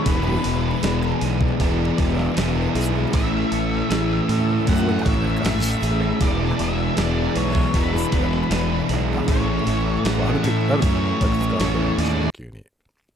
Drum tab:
HH |o-o-o-o-o-o-o-o-|o-o-o-o-o-o-o-o-|o-o-o-o-o-o-o-o-|o-o-o-o-o-o-o-o-|
SD |----o------oo-o-|----o-------o---|----o------oo---|----o------oo---|
BD |o------oo-o-----|o-------o-o-----|o------oo-o-----|o-------o-o-----|